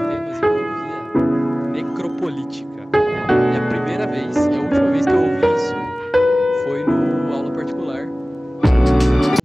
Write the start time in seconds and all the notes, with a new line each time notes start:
Already playing: D4 E4
0.43 G#4
1.14 C#3 B3 E4
2.94 G#4
3.29 B2 A3 D4 F#4
4.36 D4
4.71 C#4
5.07 F#4
5.43 A#4
6.14 B4
6.87 C#3 B3 E4
8.63 B1 D3 F#3 A3 B3 C#4 F#4 F#5 D6, kick, shaker
8.86 shaker
9.00 closed hi-hat, shaker
9.23 shaker
9.33 G4, tambourine